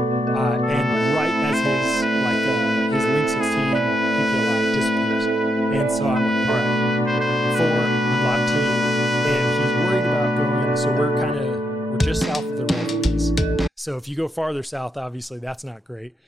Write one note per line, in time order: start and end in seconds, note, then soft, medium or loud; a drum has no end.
0.00 0.91 B2 medium
0.00 0.96 A3 medium
0.00 0.93 B3 medium
0.00 0.94 F#4 medium
0.00 0.27 A4 medium
0.00 0.95 D5 medium
0.00 0.99 D5 medium
0.00 0.95 B5 medium
0.27 0.60 A4 medium
0.64 1.55 A4 medium
0.92 6.43 A3 medium
0.92 6.44 E4 medium
0.97 12.02 A3 medium
0.97 1.30 A4 medium
0.97 12.02 B5 medium
1.01 6.47 C4 medium
1.53 2.01 C5 loud
1.65 2.32 D5 medium
2.02 2.86 B4 loud
2.34 3.01 A4 medium
2.93 3.42 A4 medium
3.03 3.37 A4 medium
3.41 3.74 G#4 medium
3.73 5.86 B4 loud
3.73 4.39 D5 medium
4.41 5.08 A4 medium
5.11 5.44 A4 medium
5.80 6.46 D5 medium
6.17 7.00 B4 medium
6.44 11.29 B2 medium
6.44 11.31 D4 medium
6.49 11.32 F#4 medium
6.49 7.15 A4 medium
6.53 11.34 D5 medium
7.06 7.18 C5 medium
7.17 7.51 A4 medium
7.17 7.56 C5 medium
7.55 11.33 B4 loud
7.87 8.53 D5 medium
8.55 9.22 A4 medium
9.24 9.57 A4 medium
9.94 10.60 D5 medium
10.62 10.94 A4 medium
10.96 11.28 A4 medium
12.00 12.18 A1 loud
12.00 13.68 D4 medium
12.00 12.22 A4 medium
12.00 13.68 D5 medium
12.00 kick loud
12.00 closed hi-hat medium
12.21 snare medium
12.35 closed hi-hat medium
12.69 13.35 E4 medium
12.69 snare loud
12.69 closed hi-hat medium
12.89 closed hi-hat soft
13.04 13.55 A1 loud
13.04 closed hi-hat medium
13.37 13.68 A4 medium
13.37 kick loud
13.37 closed hi-hat medium
13.59 13.68 A1 loud
13.59 snare soft